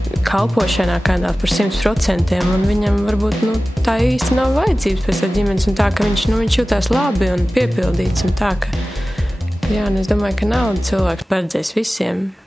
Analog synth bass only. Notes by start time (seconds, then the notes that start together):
0.16 A#1
0.38 A#2
0.61 A#1
0.83 A#1
1.06 F1
1.29 F1
1.74 F1
1.97 F1
2.19 F2
2.42 F1
2.64 F1
2.87 C2
3.09 C2
3.54 C2
3.77 C2
3.99 C3
4.22 C2
4.44 C2
4.67 F1
4.89 F1
5.35 F1
5.58 F1
5.80 F2
6.02 F1
6.25 F1
6.47 A#1
6.70 A#1
7.15 A#1
7.38 A#1
7.60 A#2
7.83 A#1
8.06 A#1
8.28 F1
8.51 F1
8.96 F1
9.18 F1
9.41 F2
9.63 F1
9.86 F1
10.08 C2
10.31 C2
10.76 C2
10.99 C2